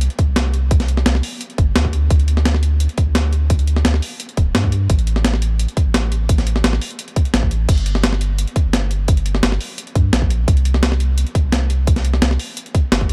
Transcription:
0.01 closed hi-hat
0.10 closed hi-hat
0.19 kick, closed hi-hat
0.28 C2
0.36 snare, closed hi-hat
0.54 closed hi-hat
0.71 kick, closed hi-hat
0.80 snare, closed hi-hat
0.88 closed hi-hat
0.97 snare
1.06 C2, snare, closed hi-hat
1.15 snare
1.23 open hi-hat
1.41 closed hi-hat
1.50 closed hi-hat
1.58 G1, kick, closed hi-hat
1.76 D2, snare, closed hi-hat
1.85 kick
1.93 closed hi-hat
2.10 D2, kick, closed hi-hat
2.20 closed hi-hat
2.28 closed hi-hat
2.37 snare
2.45 snare, closed hi-hat
2.54 snare
2.63 closed hi-hat
2.80 closed hi-hat
2.89 closed hi-hat
2.98 kick, closed hi-hat
3.07 D2
3.15 snare, closed hi-hat
3.33 closed hi-hat
3.50 kick, closed hi-hat
3.59 closed hi-hat
3.67 closed hi-hat
3.76 snare
3.85 D2, snare, closed hi-hat
3.94 snare
4.02 open hi-hat
4.20 closed hi-hat
4.29 closed hi-hat
4.37 D1, kick, closed hi-hat
4.55 G2, snare, closed hi-hat
4.64 kick
4.72 closed hi-hat
4.90 A1, kick, closed hi-hat
4.99 closed hi-hat
5.07 closed hi-hat
5.16 snare
5.25 snare, closed hi-hat
5.34 snare
5.42 closed hi-hat
5.59 closed hi-hat
5.68 closed hi-hat
5.77 kick, closed hi-hat
5.86 A1
5.94 snare, closed hi-hat
6.12 closed hi-hat
6.29 kick, closed hi-hat
6.38 snare, closed hi-hat
6.47 closed hi-hat
6.56 snare
6.64 A1, snare, closed hi-hat
6.73 snare
6.82 open hi-hat
6.91 closed hi-hat
6.99 closed hi-hat
7.08 closed hi-hat
7.16 kick, closed hi-hat
7.25 closed hi-hat
7.34 A1, snare, closed hi-hat
7.43 kick
7.51 closed hi-hat
7.69 G1, kick, closed hi-hat, crash
7.78 closed hi-hat
7.86 closed hi-hat
7.95 snare
8.04 snare, closed hi-hat
8.13 snare
8.21 closed hi-hat
8.38 closed hi-hat
8.47 closed hi-hat
8.56 kick, closed hi-hat
8.65 G1
8.73 snare, closed hi-hat
8.91 closed hi-hat
9.08 kick, closed hi-hat
9.17 closed hi-hat
9.26 closed hi-hat
9.35 snare
9.43 G1, snare, closed hi-hat
9.52 snare
9.61 open hi-hat
9.78 closed hi-hat
9.87 closed hi-hat
9.95 G2, kick, closed hi-hat
10.13 A#1, snare, closed hi-hat
10.22 kick
10.30 closed hi-hat
10.48 C2, kick, closed hi-hat
10.57 closed hi-hat
10.65 closed hi-hat
10.74 snare
10.83 snare, closed hi-hat
10.92 snare
11.00 closed hi-hat
11.18 closed hi-hat
11.27 closed hi-hat
11.35 kick, closed hi-hat
11.44 C2
11.52 snare, closed hi-hat
11.70 closed hi-hat
11.87 kick, closed hi-hat
11.96 snare, closed hi-hat
12.05 closed hi-hat
12.14 snare
12.22 C2, snare, closed hi-hat
12.31 snare
12.39 open hi-hat
12.57 closed hi-hat
12.66 closed hi-hat
12.75 kick, closed hi-hat
12.92 G1, snare, closed hi-hat
13.01 kick

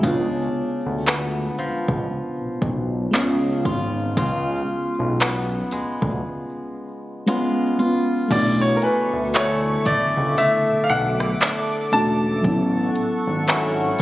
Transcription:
Already playing: F#3 C#4
0.01 C#2 C#3 G#3 B3 D4, kick
0.05 D4 F4
0.86 D2
1.07 B3, clap
1.59 C#2 F3
1.88 C#2, kick
2.41 B1
2.62 B1, kick
3.11 C#2 C#3 G#3 B3, clap
3.16 C#4 F4
3.65 G#1 F4, kick
4.17 C#2 C#3 F4, kick, closed hi-hat
4.99 B1
5.20 B3, clap, closed hi-hat
5.71 D2 G#3, closed hi-hat
6.02 D2, kick
7.26 G#3 B3 C#4 F4
7.78 G#3 B3 C#4 F4
8.28 B1 B2 D3 A3 B3 A4 D5 E5 C#6, kick, closed hi-hat, crash
8.33 D4 E4
8.61 C#5
8.77 A#4
8.82 B4 G#5, closed hi-hat
9.13 D2
9.34 A3 D4 E4 C#5, clap, closed hi-hat
9.85 C#2 A3 D5, kick, closed hi-hat
10.17 C#2
10.38 A3 E5 D6, closed hi-hat
10.69 B1
10.84 F5
10.89 B1 F#5, closed hi-hat
11.20 cross-stick
11.40 D4, clap, closed hi-hat
11.92 E1 A3 C#4 D4 F#4 A5, closed hi-hat
12.42 A1 F#3 B3 F#5 C#6, kick, closed hi-hat
12.46 C#4 E4
12.95 closed hi-hat
13.27 G#1
13.47 F#3 C#4 E4, clap, closed hi-hat
13.99 closed hi-hat

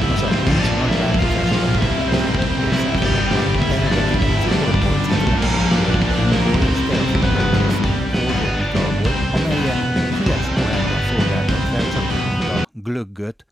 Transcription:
0.00 G1 G2 D3 G3 E4 E5, kick, open hi-hat
0.17 G1 G2 D3 G3
0.28 C4 C5, snare, open hi-hat
0.32 A1 G2 D3 G3
0.46 A#1 A#2 F3 A#3, kick, crash
0.59 A#1 A#2 F3 A#3 D4 D5
0.78 A#1 A#2 F3 A#3
0.88 A#2 F3 A#3 E4 E5, snare, open hi-hat
0.93 A#2
1.06 A#1 A#2 F3 A#3
1.14 kick
1.19 A#1 F3 A#3 F4 F5, kick, open hi-hat
1.23 A#2
1.37 A#1 A#2 F3 A#3
1.48 F4 F5, snare, open hi-hat
1.53 A#1 A#2 F3 A#3
1.68 A#1 A#2 F3 A#3
1.75 E5, kick
1.82 C2 C3 G3 C4 E4, kick, open hi-hat
1.97 C2 C3 G3 C4
2.08 C5
2.12 C3 G3 C4, snare, open hi-hat
2.28 C2 C3 G3 C4
2.35 kick
2.39 C2 C4 C5, kick, open hi-hat
2.43 C3 G3 C4
2.57 C2 C3 G3 C4
2.67 E4 E5
2.72 C2 C3 G3 C4, snare, open hi-hat
2.87 C2 C3 G3 C4
2.95 G5, kick
3.02 G1 G2 D3 G3 G4, kick, crash
3.16 G1 G2 D3 G3
3.27 G4 G5, snare, open hi-hat
3.32 G2 D3 G3
3.46 G1 G2 D3 G3
3.55 E5, kick
3.60 G1 G2 D3 G3 E4, kick, open hi-hat
3.75 G1 G2 D3 G3
3.87 G2 D5
3.91 G1 D3 G3 D4, snare, open hi-hat
4.06 G1 G2 D3 G3
4.14 kick
4.19 G1 G2 E4 E5, kick, open hi-hat
4.23 D3 G3
4.36 G1 G2 D3 G3
4.48 G2 D3 D4 D5, snare, open hi-hat
4.53 G3
4.63 G1 G3 D5
4.67 G2 D3 D4
4.74 kick
4.81 G1 G2 D3 G3, kick, open hi-hat
4.96 G1 G2 D3 G3
5.10 G1 G2 D3 G3 A3 A4, snare, open hi-hat
5.26 A#1 A#2 F3 A#3, kick
5.38 F3 A#3 A#4
5.42 A#1 A#2, crash
5.55 A#1 A#2 F3 A#3
5.70 A#2 F3 A#3 D4 D5, snare, open hi-hat
5.85 A#1 A#2 F3 A#3
5.92 D4 D5, kick
6.01 A#1 A#2 F3 A#3, kick, open hi-hat
6.16 A#1 A#2 F3 A#3
6.31 A#1 A#2 F3 A#3 A#4, snare, open hi-hat
6.45 D2 A#2 F3 A#3
6.54 kick
6.60 C2 C3 G3 C4 C5, kick, open hi-hat
6.75 C2 C3 G3 C4
6.91 C3 G3 C4 C5, snare, open hi-hat
7.07 A1 C3 G3 C4
7.15 kick
7.21 G1 G2 D3 G3 B3 B4, kick, snare
7.36 G1 G2 D3 G3, snare
7.51 G1 G2 D3 G3, snare
7.65 G1 G2 D3 G3
7.69 G3, snare
7.82 C2 C3 G3 C4 G4, kick, open hi-hat
7.99 C2
8.13 C2 B3 B4, snare, open hi-hat
8.28 G1 G2 D3 G3, crash
8.43 G1 B3 B4
8.59 G1 D4 D5
8.74 G1 G2 D3 G3, snare, open hi-hat
9.04 C2 C3 G3 C4 C5, kick, open hi-hat
9.21 C2
9.35 G2 C4 C5, snare, open hi-hat
9.50 C2 C3 G3 B3 C4 B4
9.66 E1 E2 B2 E3, open hi-hat
9.81 E1
9.96 E1, snare, open hi-hat
10.11 E1 E2 B2 E3
10.26 C2 C3 G3 C4 C5, kick, crash
10.43 C2
10.57 C2 D4 D5, snare, open hi-hat
10.72 G1 G2 D3 G3, crash
10.87 G1 B3 B4
11.03 G1
11.18 G1 G2 D3 G3, snare, open hi-hat
11.49 C2 C3 G3 C4 C5, kick, open hi-hat
11.64 C2
11.79 G2 C4 C5, snare, open hi-hat
11.94 C2 C3 G3 C4
12.09 E1 E2 B2 E3 B3 B4, open hi-hat
12.26 E1
12.40 E1 B3 B4, snare
12.54 E1 E2 B2 E3, snare

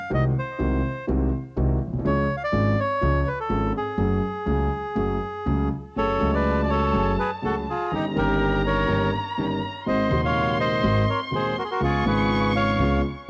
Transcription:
Already playing: F5
0.10 C2 C3 D#3 G#3 C4 F#4 D#5
0.38 C5
0.58 C2 C3 D#3 G#3 C4 F#4
1.07 C2 C3 D#3 G#3 C4 F#4
1.56 C2 C3 D#3 G#3 C4 F#4
1.87 A#1
1.93 B1
1.99 C2
2.05 C#2 C#3 F3 G#3 C#4 G#4 C#5
2.37 F5
2.44 D5
2.52 G#1 G#2 F3 G#3 C#4 G#4
2.80 C#5
3.01 C#2 C#3 F3 G#3 C#4 G#4
3.27 B4
3.40 A4
3.49 G#1 G#2 F3 G#3 C#4 G#4
3.77 G#4
3.98 F#1 F#2 F#3 A3 C#4 G#4
4.46 C#2 C#3 F#3 A3 C#4 G#4
4.95 F#1 F#2 F#3 A3 C#4 G#4
5.46 C#2 C#3 F#3 A3 C#4 G#4
5.96 F#1 F#2 F#3 A3 C#4 F#4 G#4 A4 C#5 A5
6.18 C#2 C#3 F#3 G#3 A3 C#4 F#4
6.34 B4 D5
6.63 D5
6.70 A4 C#5
6.93 F#1 F#2 F#3 A3 C#4 F#4 G#4
7.19 G#4 B4
7.42 C#2 C#3 F#3 A3 C#4 F#4 G#4 A4
7.70 F4 G#4
7.91 G1 G2 D#3 A#3 C#4 D#4 G4 A#5
8.14 G1 G2 D#3 A#3 C#4 D#4 G4
8.18 G4 A#4
8.67 A#4 C#5
8.88 G1 G2 D#3 A#3 C#4 D#4 G4
9.38 G1 G2 D#3 A#3 C#4 D#4 G4
9.86 G#1 G#2 D#3 G#3 C4 F#4 C5 D#5 C6
10.09 D#1 D#2 C3 D#3 G#3 D#4 F#4
10.25 C#5 F5
10.60 C5 D#5
10.83 G#1 G#2 D#3 G#3 C4 F#4
11.09 A#4 C#5
11.31 D#1 D#2 D#3 G#3 C4 F#4
11.35 G#4 C5
11.58 F#4 A#4
11.64 G#4
11.71 F#4 A#4
11.80 C#2 C#3 G#3 B3 C#4 F4 G#4 C#6
12.03 G#1 G#2 C#3 G#3 B3 C#4 F4
12.07 F4 G#4 B4
12.56 C#5 F5
12.79 C#2 C#3 G#3 B3 C#4 F4

